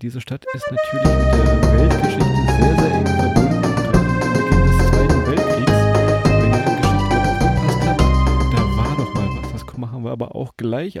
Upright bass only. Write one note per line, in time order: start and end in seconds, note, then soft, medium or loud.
1.04 1.54 C2 medium
1.62 1.87 C2 medium
2.20 2.69 C2 medium
2.78 3.27 F2 medium
3.36 3.85 A#1 medium
3.93 4.18 A#1 medium
4.52 5.01 F1 medium
5.09 5.59 D#2 medium
5.67 6.17 G#1 medium
6.25 6.50 G#1 medium
6.83 7.32 G1 medium
7.41 7.90 B1 medium
7.99 8.49 C2 medium
8.57 8.82 C2 medium
9.15 9.65 C2 medium
9.73 10.23 C2 medium